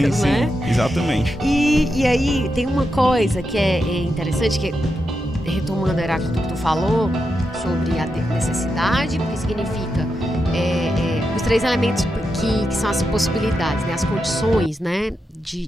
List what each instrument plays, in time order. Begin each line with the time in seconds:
Already playing: grand piano D3 D4 F#4 C5 D5
0.00 fingered electric bass A#1
0.12 clean electric guitar A4 C5 F#5
0.22 fingered electric bass B1, grand piano B2 B3 A4 C5, clean electric guitar A4 D5 F#5, kick, closed hi-hat, muted conga
0.30 grand piano D5
0.37 muted clean electric guitar stroke
0.48 muted clean electric guitar stroke, open hi-hat, muted conga
0.62 fingered electric bass B1, clean electric guitar A4 D5 F#5
0.74 kick, snare, closed hi-hat, high conga
0.89 fingered electric bass E2, muted clean electric guitar stroke
0.99 grand piano B2 B3 A4 D5, clean electric guitar A4 D5 F#5, open hi-hat, muted conga, low conga
1.13 fingered electric bass D2, muted clean electric guitar stroke
1.25 muted clean electric guitar stroke, kick, closed hi-hat
1.40 fingered electric bass B1, clean electric guitar A4 D5 F#5
1.51 fingered electric bass B2, grand piano F#5, muted clean electric guitar stroke, open hi-hat
1.65 grand piano B2 B3 A4 D5, muted clean electric guitar stroke
1.75 grand piano D5, muted clean electric guitar stroke, kick, snare, closed hi-hat, high conga
1.91 fingered electric bass B1, muted clean electric guitar stroke
2.02 fingered electric bass B1, grand piano B4, snare, open hi-hat, high conga
2.16 fingered electric bass C#2, muted clean electric guitar stroke
2.27 fingered electric bass D2, grand piano D3 A3 G4 B4, clean electric guitar D4 G4 C5, kick, closed hi-hat, muted conga
2.34 grand piano C5
2.42 muted clean electric guitar stroke
2.53 muted clean electric guitar stroke, open hi-hat
2.67 fingered electric bass E2, clean electric guitar D4 G4 C5
2.79 kick, snare, closed hi-hat, high conga
2.93 fingered electric bass G2, muted clean electric guitar stroke
3.04 clean electric guitar D4 G4 C5, open hi-hat, muted conga, low conga
3.18 fingered electric bass A2, muted clean electric guitar stroke
3.30 muted clean electric guitar stroke, kick, closed hi-hat
3.44 clean electric guitar D4 G4 C5
3.55 fingered electric bass E2, grand piano D3 A3 G4 C5, muted clean electric guitar stroke, open hi-hat
3.71 muted clean electric guitar stroke
3.81 clean electric guitar D4 G4 C5, kick, snare, closed hi-hat, high conga
3.96 fingered electric bass D2, muted clean electric guitar stroke
4.06 fingered electric bass D3, muted clean electric guitar stroke, open hi-hat, high conga
4.21 clean electric guitar D4 G4 C5
4.32 fingered electric bass D2, grand piano D3 A3 F#4 C5, clean electric guitar D4 G4 C5, kick, closed hi-hat, muted conga
4.39 grand piano G4
4.47 muted clean electric guitar stroke
4.58 muted clean electric guitar stroke, open hi-hat
4.73 fingered electric bass D2, clean electric guitar D4 G4 C5
4.83 kick, snare, closed hi-hat, high conga
4.98 fingered electric bass E2, muted clean electric guitar stroke
5.08 clean electric guitar D4 G4 C5, open hi-hat, muted conga
5.24 fingered electric bass D2, muted clean electric guitar stroke
5.34 muted clean electric guitar stroke, kick, closed hi-hat
5.48 fingered electric bass D2, clean electric guitar D4 G4 C5
5.59 fingered electric bass D3, muted clean electric guitar stroke, open hi-hat
5.73 grand piano G4 C5, muted clean electric guitar stroke
5.85 fingered electric bass D3, grand piano B4 E5, muted clean electric guitar stroke, kick, snare, closed hi-hat, high conga
5.99 grand piano A4 D5, muted clean electric guitar stroke
6.11 fingered electric bass B1, grand piano B2 A3 E4 B4, open hi-hat, high conga
6.26 fingered electric bass A#1, muted clean electric guitar stroke
6.37 fingered electric bass B1, string section A2 E3 B3, clean electric guitar F#4 A4 E5, kick, closed hi-hat, muted conga
6.51 muted clean electric guitar stroke
6.62 muted clean electric guitar stroke, open hi-hat, muted conga
6.77 fingered electric bass D2, clean electric guitar F#4 A4 E5
6.88 kick, snare, closed hi-hat, high conga
7.03 fingered electric bass E2, muted clean electric guitar stroke
7.14 clean electric guitar F#4 A4 E5, open hi-hat, muted conga, low conga
7.28 fingered electric bass F#2, muted clean electric guitar stroke
7.39 muted clean electric guitar stroke, kick, closed hi-hat
7.54 clean electric guitar F#4 A4 E5
7.64 fingered electric bass E2, grand piano B2 A3 E4 B4, muted clean electric guitar stroke, open hi-hat
7.80 muted clean electric guitar stroke
7.90 clean electric guitar F#4 A4 E5, kick, snare, closed hi-hat, high conga
8.05 muted clean electric guitar stroke
8.16 fingered electric bass A#1, muted clean electric guitar stroke, open hi-hat, high conga
8.30 clean electric guitar F#4 A4 E5
8.41 fingered electric bass B1, grand piano B2 A3 E4 B4, string section A3, clean electric guitar F#4 A4 E5, kick, closed hi-hat, muted conga
8.57 muted clean electric guitar stroke
8.68 muted clean electric guitar stroke, open hi-hat
8.82 fingered electric bass B1, clean electric guitar F#4 A4 E5
8.92 kick, snare, closed hi-hat, high conga
9.09 fingered electric bass E2, muted clean electric guitar stroke
9.18 clean electric guitar F#4 A4 E5, open hi-hat, muted conga
9.33 fingered electric bass B1, muted clean electric guitar stroke
9.44 muted clean electric guitar stroke, kick, closed hi-hat
9.58 fingered electric bass B1, clean electric guitar F#4 A4 E5
9.68 grand piano B2 A3 E4 A4, fingered electric bass B2, muted clean electric guitar stroke, open hi-hat
9.84 muted clean electric guitar stroke
9.94 fingered electric bass B2, kick, high tom, high conga
10.10 muted clean electric guitar stroke
10.20 fingered electric bass B2, clean electric guitar F#4 A4 E5, mid tom, high conga
10.35 fingered electric bass D#2, muted clean electric guitar stroke, floor tom
10.44 fingered electric bass E2, string section D3 G3 E4, grand piano E3 B3 G4 D5, clean electric guitar G4 D5 E5, kick, crash, muted conga
10.60 muted clean electric guitar stroke
10.70 grand piano E3 B3 F#4 D5, muted clean electric guitar stroke, open hi-hat
10.77 grand piano G4
10.86 fingered electric bass G2, clean electric guitar G4 D5 E5
10.96 kick, snare, closed hi-hat, high conga
11.11 fingered electric bass A2, muted clean electric guitar stroke
11.21 clean electric guitar G4 D5 E5, open hi-hat, muted conga, low conga
11.36 fingered electric bass B2, muted clean electric guitar stroke
11.47 muted clean electric guitar stroke, kick, closed hi-hat
11.62 clean electric guitar G4 D5 E5
11.72 fingered electric bass G2, grand piano D5 G5, muted clean electric guitar stroke, open hi-hat
11.87 grand piano B4 F#5, muted clean electric guitar stroke
11.97 clean electric guitar G4 D5 E5, kick, snare, closed hi-hat, high conga
12.12 grand piano B4 E5, muted clean electric guitar stroke
12.23 fingered electric bass B1, grand piano A4 D5, muted clean electric guitar stroke, snare, open hi-hat, high conga
12.38 grand piano F#4 B4, clean electric guitar G4 D5 E5
12.48 fingered electric bass C2, grand piano C3 C4 E4 B4, string section C3 E4 B4, clean electric guitar G4 B4 E5, kick, closed hi-hat, muted conga
12.65 muted clean electric guitar stroke
12.74 grand piano C3 C4 E4 B4, muted clean electric guitar stroke, open hi-hat, muted conga
12.89 fingered electric bass C2, clean electric guitar G4 B4 E5
12.99 kick, snare, closed hi-hat, high conga
13.15 fingered electric bass E2, muted clean electric guitar stroke
13.25 clean electric guitar G4 B4 E5, open hi-hat, muted conga, low conga
13.40 fingered electric bass C2, muted clean electric guitar stroke
13.51 muted clean electric guitar stroke, kick, closed hi-hat
13.66 fingered electric bass C2, clean electric guitar G4 B4 E5
13.77 fingered electric bass C3, muted clean electric guitar stroke, open hi-hat
13.92 muted clean electric guitar stroke
14.00 fingered electric bass C3, muted clean electric guitar stroke, kick, snare, closed hi-hat, high conga
14.17 clean electric guitar G4 B4 E5
14.26 grand piano C3 C4 E4 B4, fingered electric bass C3, clean electric guitar G4 B4 E5, open hi-hat, high conga
14.42 fingered electric bass F#1, muted clean electric guitar stroke
14.51 fingered electric bass G1, grand piano G3 D4 F#4 B4, string section G3 F#4, clean electric guitar D4 F#4 B4, kick, closed hi-hat, muted conga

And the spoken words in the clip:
sim, né? sim, exatamente. E, e aí tem uma coisa que é, é interessante, que é, retomando, Heráclito, que tu falou sobre a de- necessidade, porque significa é, é, os três elementos que, que são as possibilidades, né, as condições né, de,